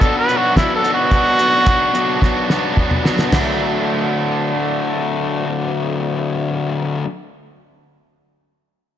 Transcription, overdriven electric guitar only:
0.01 B2 F#3 B3 D4 F#4
0.28 B2 F#3 B3 D4 F#4
0.56 B2 F#3 B3 D4 F#4
0.84 B2 F#3 B3 D4 F#4
1.11 B2 F#3 B3 D4 F#4
1.38 B2 F#3 B3 D4 F#4
1.66 B2 F#3 B3 D4 F#4
1.94 B2 F#3 B3 D4 F#4
2.21 B2 F#3 B3 D4 F#4
2.50 B2 F#3 B3 D4 F#4
2.77 B2 F#3 B3 D4 F#4
3.04 B2 F#3 B3 D4 F#4
3.30 D3 F#3 A3 D4

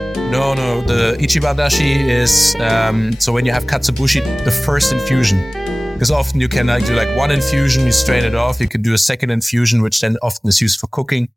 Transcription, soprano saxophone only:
Already playing: C5
0.17 A4
0.46 G4
1.73 A4
2.26 A#4
2.55 A#4
4.17 C#5
4.27 D5
4.82 C5
5.24 A4
5.54 G4
6.82 D5
7.38 C5
7.66 C5

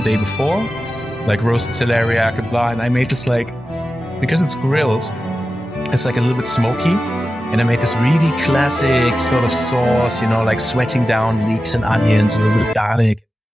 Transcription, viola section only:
Already playing: B3 D4
0.50 C4 G4
1.53 C#4 F#4
1.88 B3 E4
2.24 C#4
2.60 B3 D4
2.95 A3
3.12 B3
3.29 E4
3.47 D4
3.65 E3
4.01 F#3
4.36 B3
4.70 A3
5.04 G3
5.21 F#3
5.73 F#4 D5
5.89 A4 F#5
6.05 F#4 D5
6.22 A4 F#5
6.39 F#4 D5
6.56 A4 F#5
6.73 F#4 D5
6.90 A4 F#5
7.06 F#4 D5
7.23 A4 F#5
7.41 F#4 D5
7.58 A4 F#5
7.75 F4 D5
7.92 A4 F5
8.08 F4 D5
8.24 A4 F5
8.41 F4 D5
8.57 A4 F5
8.75 G#4 E5
8.92 B4 G#5
9.09 G#4 E5
9.27 B4 G#5
9.44 G#4 E5
9.62 B4 G#5
9.79 C5 E5
9.97 A4 F5
10.14 C5 E5
10.31 A4 F5
10.49 F4 D5
10.67 A4 F5
10.85 E4 C5
11.03 A4
11.20 G4
11.37 A4
11.55 G#4
11.73 E4
11.91 A3 C4
12.09 E3 A3
12.28 A3 C4
12.46 E3 A3
12.64 A3 C4

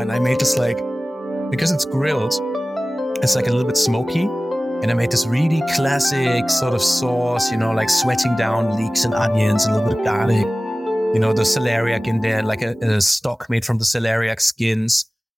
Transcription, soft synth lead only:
Already playing: A4
0.13 C5
2.11 B4
2.55 D5
2.76 E5
2.98 C5
3.42 B4
3.64 A4
3.86 G4
4.08 B4
4.51 C5
5.61 F5
6.05 G5
6.27 F5
6.49 E5
6.71 C5
7.36 G5
7.80 A5
8.02 G5
8.24 F5
8.46 D5
9.12 D5
9.56 E5
9.77 D5
9.88 A4
9.99 G4
10.43 A#4
10.87 A4

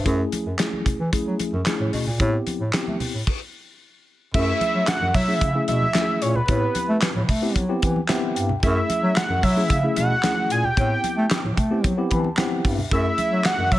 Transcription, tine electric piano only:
Already playing: C5 E5
0.05 A3 C#4 E4 G#4
0.58 A3 C#4 E4 G#4
1.12 A3 C#4 E4 G#4
1.66 A3 C#4 E4 G#4
2.20 B3 C4 E4 G4
2.73 B3 C4 E4 G4
4.34 A3 C#4 E4 G#4
5.28 A3 C#4 E4 G#4
5.55 A3 C#4 E4 G#4
5.94 A3 C#4 E4 F#4
6.02 G#4
6.48 B3 C4 E4 G4
7.42 B3 C4 E4 G4
7.69 B3 C4 E4 G4
8.09 B3 C4 E4 G4 E5
8.36 G5
8.62 A3 C#4 E4 G#4
9.56 A3 C#4 E4 G#4
9.83 A3 C#4 E4 G#4
10.23 A3 C#4 E4 G#4
10.77 B3 C4 E4 G4
11.70 B3 C4 E4 G4
11.97 B3 C4 E4 G4
12.11 B5
12.19 A5
12.37 B3 C4 E4 G4 F#5
12.73 E5
12.91 A3 C#4 E4 G#4

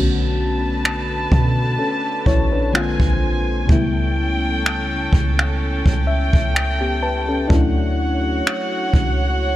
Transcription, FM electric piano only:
Already playing: D3 A3 B3 C#4 F#4
1.79 C#4 A4
2.27 E4 C#5
2.52 D4 B4
2.73 D3 G#3 A#3 C4 F4
3.67 C#3 G3 A3
3.71 B3 E4
6.07 E5
6.55 G5
6.81 B3 G4
7.03 B4 A5
7.28 C#4 A4
7.48 F#3 A3 D4
7.52 C#4 E4

